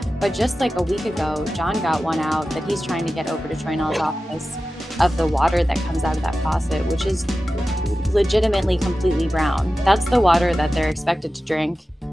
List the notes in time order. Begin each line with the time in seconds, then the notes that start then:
Already playing: D3 A3 B3 C#4 F#4 A4 C#5 D5 B5, riser
0.02 kick, closed hi-hat
0.13 E5
0.21 B3 F#4 C#5 D5 E5 A5, snare, open hi-hat
0.39 D3 A3 B3 C#4 F#4 C#5 D5 A5, kick, snare, closed hi-hat
0.43 F#4
0.60 B3 F#4 C#5 D5 C#6, closed hi-hat
0.70 E5, closed hi-hat
0.79 kick, closed hi-hat
0.89 B3 F#4 C#5 D5 A5, closed hi-hat
0.96 D3 A3 B3 C#4 F#4, snare, closed hi-hat
1.17 B3 F#4 C#5 D5 B5, kick, snare, closed hi-hat
1.36 E5, closed hi-hat
1.46 B3 F#4 C#5 D5 F#5 B5, snare, closed hi-hat
1.55 A5, kick, closed hi-hat
1.74 B3 F#4 C#5 D5 A5, snare, open hi-hat
1.91 D3 A3 B3 C#4 F#4 C#5 D5 A5, kick, snare, closed hi-hat
1.95 F#4
2.12 B3 F#4 C#5 D5 C#6, snare, closed hi-hat
2.23 closed hi-hat
2.32 kick, snare, closed hi-hat
2.42 B3 F#4 C#5 D5 A5, closed hi-hat
2.49 D3 A3 B3 C#4, snare, closed hi-hat
2.53 F#4
2.68 D3 A3 B3 C#4 F#4 C#5 D5 A5 B5, kick, snare, closed hi-hat
2.72 F#4
2.89 B3 F#4 C#5 D5 F#5 C#6, snare, closed hi-hat
2.99 closed hi-hat
3.08 kick, snare, closed hi-hat
3.18 B3 F#4 C#5 D5 E5 A5
3.25 D3 A3 B3 C#4 F#4 E5, snare, open hi-hat
3.65 E5
3.75 F#5
3.84 F#5
4.03 A5
4.52 F#5
4.61 F#5
4.80 snare
4.90 snare
4.99 B1 B3 F#4 C#5 D5 A5, kick, closed hi-hat, crash
5.09 D4
5.18 B1 B3 C#4 F#4 C#5 D5 C#6, closed hi-hat
5.29 B3, kick
5.37 A3, closed hi-hat
5.48 B1 B3 F#4 C#5 D5 A5, closed hi-hat, high woodblock
5.56 D4, kick, closed hi-hat
5.66 C#4
5.75 B1 B3 F#4 C#5 D5 B5, snare, closed hi-hat
5.86 D4
5.94 C#4 F#5, closed hi-hat
6.05 B1 B3 F#4 C#5 D5 B5
6.14 A3, closed hi-hat
6.24 F#4 E5, closed hi-hat
6.33 B1 B3 D4 F#4 C#5 D5 E5 A5, open hi-hat
6.43 C#4
6.52 B1 B3 F#4 C#5 D5 A5, kick, closed hi-hat
6.62 D4
6.71 B1 B3 C#4 F#4 C#5 D5 C#6, closed hi-hat
6.81 B3 E5
6.90 A3, closed hi-hat
7.00 B1 B3 F#4 C#5 D5 A5, closed hi-hat, high woodblock
7.09 D4, kick, closed hi-hat
7.20 C#4
7.29 B1 B3 F#4 C#5 D5 B5, snare, closed hi-hat
7.39 D4
7.48 C#4 E5, closed hi-hat, high woodblock
7.58 B1 B3 F#4 C#5 D5 F#5 B5
7.67 A3 A5, snare, closed hi-hat
7.77 F#4, closed hi-hat
7.86 B1 B3 D4 F#4 C#5 D5 A5, kick, open hi-hat
7.96 C#4
8.05 B1 B3 F#4 C#5 D5 A5, kick, closed hi-hat
8.15 D4
8.24 B1 B3 C#4 F#4 C#5 D5 C#6, closed hi-hat
8.34 B3, kick
8.43 A3, closed hi-hat
8.53 B1 B3 F#4 C#5 D5 A5, closed hi-hat, high woodblock
8.62 D4, kick, closed hi-hat
8.73 C#4
8.81 B1 B3 F#4 C#5 D5 B5, snare, closed hi-hat
8.92 D4
9.00 C#4 F#5, closed hi-hat
9.11 B1 B3 F#4 C#5 D5 B5
9.19 A3, closed hi-hat
9.30 F#4 E5, closed hi-hat
9.39 B1 B3 D4 F#4 C#5 D5 E5 A5, open hi-hat
9.49 C#4
9.58 B1 B3 F#4 C#5 D5 A5, kick, closed hi-hat
9.68 D4
9.77 B1 B3 C#4 F#4 C#5 D5 E5 C#6, closed hi-hat
9.87 B3 F#5
9.96 A3 F#5, closed hi-hat
10.06 B1 B3 F#4 C#5 D5 A5, closed hi-hat, high woodblock
10.15 D4 A5, kick, closed hi-hat, high woodblock
10.26 C#4
10.34 B1 B3 F#4 C#5 D5 B5, snare, closed hi-hat
10.45 D4
10.53 B1 B3 F#4 C#5 D5 F#5, closed hi-hat, high woodblock
10.64 B3 F#5
10.73 C#4 F#5, snare, closed hi-hat
10.83 B1 B3 D4 F#4 C#5 D5 B5, closed hi-hat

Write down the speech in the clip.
But just like a week ago, John got one out that he's trying to get over to Troy office of the water that comes out of that faucet, which is legitimately completely brown. That's the water that they're expected to drink.